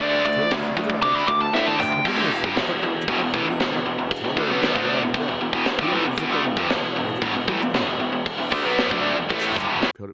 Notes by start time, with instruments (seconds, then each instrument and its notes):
0.00 picked electric bass D2, overdriven electric guitar D3 A3 D4, lead electric guitar D5, kick, ride
0.25 picked electric bass D2, overdriven electric guitar D3 A3, lead electric guitar D5, ride
0.51 picked electric bass D2, overdriven electric guitar D3 A3, snare, ride
0.77 picked electric bass D2, overdriven electric guitar D3 A3, kick, ride
0.90 kick
1.02 picked electric bass D2, overdriven electric guitar D3 A3 D4, lead electric guitar D6, kick, ride
1.16 lead electric guitar B5
1.28 picked electric bass D2, overdriven electric guitar D3 A3, lead electric guitar D6, kick, ride
1.41 lead electric guitar A5
1.53 picked electric bass A2, overdriven electric guitar D3 A3 D4, lead electric guitar E5, snare
1.67 lead electric guitar A5, high tom
1.79 picked electric bass D2, overdriven electric guitar D3 A3, lead electric guitar G5, mid tom
1.92 floor tom
2.05 picked electric bass E1, overdriven electric guitar E2 B2, kick, crash
2.17 picked electric bass D2, overdriven electric guitar D3 A3
2.30 picked electric bass E1, overdriven electric guitar E2 B2
2.44 picked electric bass G1, overdriven electric guitar G2 D3, kick
2.56 picked electric bass E1, overdriven electric guitar E2 B2, snare, crash
2.82 picked electric bass E1, overdriven electric guitar E2 B2
3.08 picked electric bass E1, overdriven electric guitar E2 B2, kick, crash
3.20 picked electric bass E1, overdriven electric guitar E2 B2
3.34 picked electric bass A1, overdriven electric guitar A2 E3, kick
3.46 picked electric bass E1, overdriven electric guitar E2 B2
3.59 picked electric bass E1, overdriven electric guitar E2 B2, snare, crash
3.72 picked electric bass E1, overdriven electric guitar E2 B2
3.84 picked electric bass E1, overdriven electric guitar E2 B2
3.98 picked electric bass E1, overdriven electric guitar E2 B2
4.11 kick, crash
4.24 picked electric bass E1, overdriven electric guitar E2 B2
4.37 picked electric bass D2, overdriven electric guitar D3 A3, kick
4.50 picked electric bass B1, overdriven electric guitar B2 F#3 B3
4.63 snare, crash
4.75 picked electric bass D2, overdriven electric guitar D3 A3 D4, kick
5.00 picked electric bass E1, overdriven electric guitar E2 B2
5.14 picked electric bass E1, overdriven electric guitar E2 B2, kick, crash
5.27 picked electric bass E1, overdriven electric guitar E2 B2
5.40 picked electric bass E1, overdriven electric guitar E2 B2
5.53 picked electric bass E1, overdriven electric guitar E2 B2, kick
5.65 picked electric bass E1, overdriven electric guitar E2 B2, snare, crash
5.79 picked electric bass G1, overdriven electric guitar G2 D3, kick
5.91 picked electric bass A1, overdriven electric guitar A2 E3
6.04 picked electric bass E1, overdriven electric guitar E2 B2
6.18 picked electric bass E1, overdriven electric guitar E2 B2, kick, crash
6.31 picked electric bass D2, overdriven electric guitar D3 A3
6.43 picked electric bass E1, overdriven electric guitar E2 B2
6.57 picked electric bass G1, overdriven electric guitar G2 D3, kick
6.69 picked electric bass E1, overdriven electric guitar E2 B2, snare, crash
6.95 picked electric bass E1, overdriven electric guitar E2 B2
7.22 picked electric bass E1, overdriven electric guitar E2 B2, kick, crash
7.34 picked electric bass E1, overdriven electric guitar E2 B2
7.47 picked electric bass A1, overdriven electric guitar A2 E3, kick
7.60 picked electric bass E1, overdriven electric guitar E2 B2
7.73 picked electric bass E1, overdriven electric guitar E2 B2, snare, crash
7.86 picked electric bass E1, overdriven electric guitar E2 B2
8.00 picked electric bass E1, overdriven electric guitar E2 B2
8.12 picked electric bass E1, overdriven electric guitar E2 B2
8.26 kick, crash
8.37 picked electric bass E1, overdriven electric guitar E2 B2
8.50 picked electric bass D2, overdriven electric guitar D3 A3, kick
8.63 picked electric bass B1, overdriven electric guitar B2 F#3 B3
8.78 snare, crash
8.91 picked electric bass D2, overdriven electric guitar D3 A3 D4, kick
9.16 picked electric bass E1, overdriven electric guitar E2 B2
9.29 picked electric bass A1, overdriven electric guitar A2 E3 A3, kick, crash
9.55 picked electric bass G1, overdriven electric guitar G2 D3, kick
9.68 picked electric bass E1, overdriven electric guitar E2 B2
9.81 picked electric bass A1, overdriven electric guitar A2 E3 A3, snare, crash